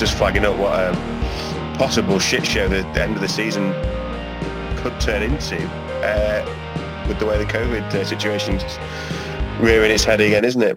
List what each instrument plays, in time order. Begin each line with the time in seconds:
Already playing: overdriven electric guitar D#2 A#2
0.05 fingered electric bass F1, overdriven electric guitar D#3 G3 A#3 D#4, steel-string acoustic guitar G4 A#4, floor tom
0.09 steel-string acoustic guitar D#4
0.19 fingered electric bass D#1, overdriven electric guitar D#3 G3 A#3 D#4, muted overdriven electric guitar stroke, floor tom
0.34 fingered electric bass D#1, overdriven electric guitar D#2 A#2 D#3, steel-string acoustic guitar D#3 A#3 D#4 G4 A#4, kick, open hi-hat
0.63 overdriven electric guitar D#2 A#2 D#3, steel-string acoustic guitar D#4 G4 A#4
0.93 overdriven electric guitar D#2 A#2 D#3, steel-string acoustic guitar A#3 D#4 G4 A#4, snare, open hi-hat
1.21 overdriven electric guitar D#2 A#2 D#3, fingered electric bass D#2, steel-string acoustic guitar D#4 G4 A#4, kick
1.50 overdriven electric guitar D#2 A#2 D#3, steel-string acoustic guitar D#3 A#3 D#4 G4 A#4, snare
1.79 overdriven electric guitar D#2 A#2 D#3, steel-string acoustic guitar G4 A#4, snare
1.83 steel-string acoustic guitar D#4
1.95 mid tom
2.07 overdriven electric guitar D#2 A#2 D#3, steel-string acoustic guitar A#3 D#4 G4, snare
2.12 steel-string acoustic guitar A#4
2.37 overdriven electric guitar D#2 A#2 D#3, steel-string acoustic guitar G4 A#4, snare
2.41 steel-string acoustic guitar D#4
2.53 floor tom
2.67 overdriven electric guitar D#2, fingered electric bass D#2, kick, open hi-hat
2.96 overdriven electric guitar A#2 G3, fingered electric bass D#3, electric slide guitar A#4, kick, open hi-hat
3.25 overdriven electric guitar D#3 G3, snare, open hi-hat
3.52 overdriven electric guitar G3 D#4, electric slide guitar C5, open hi-hat
3.83 fingered electric bass A#1, overdriven electric guitar D#3 A#3, kick, open hi-hat
4.11 overdriven electric guitar G3 A#3, electric slide guitar A#4, open hi-hat
4.41 overdriven electric guitar G3 D#4, electric slide guitar G4, snare, open hi-hat
4.70 fingered electric bass D#2, overdriven electric guitar D#3 A#3, kick, open hi-hat
5.00 fingered electric bass C2, overdriven electric guitar D#2, kick, open hi-hat
5.30 fingered electric bass D#2, overdriven electric guitar A#2 G3, electric slide guitar A#4, kick, open hi-hat
5.58 overdriven electric guitar D#3 G3, snare, open hi-hat
5.88 overdriven electric guitar G3 D#4, electric slide guitar C5, open hi-hat
6.17 fingered electric bass D#2, overdriven electric guitar D#3 A#3, kick, open hi-hat
6.46 overdriven electric guitar G3 A#3, electric slide guitar A#4, open hi-hat
6.76 overdriven electric guitar G3 D#4, electric slide guitar G4, snare, open hi-hat
7.05 fingered electric bass D#2, overdriven electric guitar D#3 A#3, kick, open hi-hat
7.34 fingered electric bass G#1, overdriven electric guitar G#2, kick, open hi-hat
7.64 fingered electric bass G#2, overdriven electric guitar D#3 G#3, electric slide guitar A#4, kick, open hi-hat
7.93 overdriven electric guitar D#3 G#3, snare, open hi-hat
8.22 overdriven electric guitar G#3 D#4, electric slide guitar C5, open hi-hat
8.51 fingered electric bass D#2, overdriven electric guitar D#3 C4, kick, open hi-hat
8.80 overdriven electric guitar G#3 C4, electric slide guitar A#4, open hi-hat
9.09 overdriven electric guitar G#3 D#4, electric slide guitar G4, snare, open hi-hat
9.38 fingered electric bass G#1, overdriven electric guitar D#3 C4, kick, open hi-hat
9.69 fingered electric bass F1, overdriven electric guitar G#2, kick, open hi-hat
9.98 fingered electric bass G#1, overdriven electric guitar D#3 G#3, electric slide guitar A#4, kick, open hi-hat
10.26 overdriven electric guitar D#3 G#3, snare, open hi-hat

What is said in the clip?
just flagging up what a possible shit show the, the end of the season could turn into uh, with the way the COVID uh, situation's rearing its head again, isn't it?